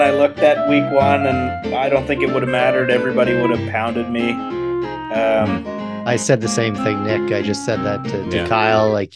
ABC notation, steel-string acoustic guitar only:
X:1
M:4/4
L:1/8
Q:"Swing" 1/4=188
K:C
V:1 name="Steel-string acoustic guitar"
[D,F,_B,DG] z [D,F,B,DG] [B,DG] [C,G,B,EG] z [C,G,B,EG] z | [F,CDA] z [F,CDA] [CDA] [F,CDA] z [F,CDA] z | [B,,F,A,DA] z [B,,F,A,DA] [A,DA] [C,G,_B,EG] z [C,G,B,EG] z | [K:Fm] [F,CEA] z [F,CEA] [CEA] [F,CEA] z [F,CEA] z |
[E,B,D_GB] z [E,B,DGB] [DGB] [E,_G,CEA] z [E,G,CEA] z | [D,A,CFA] z [D,A,CFA] [CFA] [D,A,CFA] z [D,A,CFA] z | [C,_G,B,EB] z [C,G,B,EB] [B,EB] [F,CE=A] z [F,CEA] z |]